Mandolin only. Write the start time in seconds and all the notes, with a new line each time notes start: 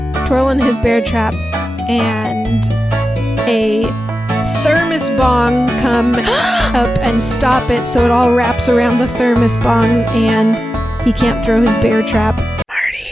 0.14 A3 F#4 D5 F#5
0.60 A3 F#4 D5 F#5
1.52 B3 E4 D5 G#5
1.98 B3 E4 D5 G#5
2.91 A3 E4 C#5 A5
3.37 A3 E4 C#5 A5
4.29 A3 E4 C#5 A5
4.75 A3 E4 C#5 A5
5.67 A3 F#4 D5 F#5
6.13 A3 F#4 D5 F#5
7.05 A3 F#4 D5 F#5
7.51 A3 F#4 D5 F#5
8.43 B3 E4 B4 G#5
8.89 B3 E4 B4 G#5
9.81 A3 E4 C#5 A5
10.27 A3 E4 C#5 A5
11.20 A3 E4 C#5 A5
11.66 A3 E4 C#5 A5
12.58 B3 E4 B4 G#5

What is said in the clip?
Twirling his bear trap, and a thermos bong come up and stop it so it all wraps around the thermos bong and he can't throw his bear trap Marty.